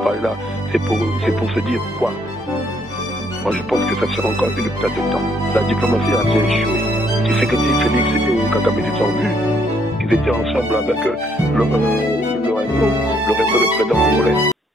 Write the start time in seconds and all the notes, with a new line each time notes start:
Already playing: G1 G2 G5
0.05 G3 B3 G4 D5
0.15 B3 D4 B4
0.26 G3 B3 G4 D5
0.37 B3 D4 B4 B5
0.47 G3 B3 G4 D5
0.57 B3 D4 B4
0.68 G3 B3 G4 D5
0.78 B3 D4 B4 D6
0.89 G3 B3 G4 D5
0.99 B3 D4 B4 C6
1.09 G3 B3 G4 D5
1.21 G3 A3 E4 G4 C5 B5
1.31 E3 G4 A4 E5
1.42 G3 E4 G4 C5 A5
1.52 E3 G4 A4 E5 B5
1.63 G3 E4 G4 C5 C6
1.74 E3 G4 A4 E5
1.84 G3 E4 G4 C5
1.94 E3 G4 A4 E5
2.05 G3 E4 G4 C5 B5
2.15 E3 G4 A4 E5
2.26 G3 E4 G4 C5 A5
2.36 E3 G4 A4 E5 G5
2.46 F#1 F#2 F#3 C4 D4 F#4 C5 A5
2.57 A3 C4 A4 D5
2.67 F#3 D4 F#4 C5
2.78 A3 C4 A4 D5
2.88 F#3 D4 F#4 C5 D6
2.99 A3 C4 A4 D5
3.09 F#3 D4 F#4 C5
3.19 A3 C4 A4 D5
3.30 F#3 D4 F#4 C5 F#6
3.41 A3 C4 A4 D5
3.51 F#3 D4 F#4 C5 E6
3.62 A3 C4 A4 D5
3.72 G1 G2 G3 B3 D4 B4 D6
3.83 B3 G4 D5
3.93 G3 D4 B4 C6
4.04 B3 G4 D5 D6
4.14 G3 D4 B4 E6
4.25 B3 G4 D5
4.35 G3 D4 B4
4.46 B3 G4 D5
4.56 G3 D4 B4 D6
4.66 B3 G4 D5
4.76 G3 D4 B4 C6
4.87 B3 G4 D5 B5
4.98 G3 B3 E4 B4 E5 G5
5.08 B3 G4 G5
5.18 G3 E4 B4 E5
5.29 B3 G4 G5
5.40 G3 B3 E4 B4 E5 B5
5.50 B3 G4 G5
5.60 G3 E4 B4 E5
5.71 B3 G4 G5
5.81 G3 B3 E4 B4 E5 E6
5.92 B3 G4 G5
6.02 G3 E4 B4 E5 D6
6.12 B3 G4 G5
6.23 A1 A2 G3 E4 A4 E5 C#6
6.33 A3 C#4 G4 C#5
6.44 G3 E4 A4 E5
6.55 A3 C#4 G4 C#5
6.65 G3 E4 A4 E5 E6
6.76 A3 C#4 G4 C#5
6.87 G3 E4 A4 E5
6.97 A3 C#4 G4 C#5
7.07 G3 E4 A4 E5 G6
7.19 A3 C#4 G4 C#5
7.29 G3 E4 A4 E5 E6
7.39 A3 C#4 G4 C#5
7.50 D2 D3 F#3 A3 D4 F#4 F#5 D6
7.92 C#6
8.35 G1 G2 G3 B3 D4 G4 D5 B5
8.79 A1 A2 F#3 D4 F#4 D5 B5
9.24 F#3 D4 F#4 D5 A5
9.68 A2 E3 C#4 E4 A4 C#5
9.76 A2
9.83 A2
9.91 A2
9.99 A2
10.11 D2 D3 A3 D4 D5
10.33 E5
10.54 A3 D4 D5 F#5
10.96 A3 D4 D5 A5
11.18 G5
11.38 D2 D3 B3 E4 F#5
11.59 E5
11.70 F#5
11.80 B3 E4 B4 G#5
12.01 E5
12.23 B3 E4 B4 F#5
12.44 E5
12.56 D5
12.65 C#2 C#3 A3 G4 E5
13.07 G3 A3 E4 G4 A4 A5
13.50 G3 A3 E4 G4 A4 C#6
13.72 B5
13.91 D2 D3 A3 F#4 A5
14.14 G5
14.25 A5
14.35 F#3 D4 A4 B5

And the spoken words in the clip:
parler là, c'est pour, c'est pour se dire quoi? Moi, je pense que ça sera encore une perte de temps. La diplomatie a déjà échoué. Tshisekedi, Félix et Kagame se sont vus. Ils étaient ensemble avec euh, le, euh, Lorenzo, Lorenzo, le président angolais.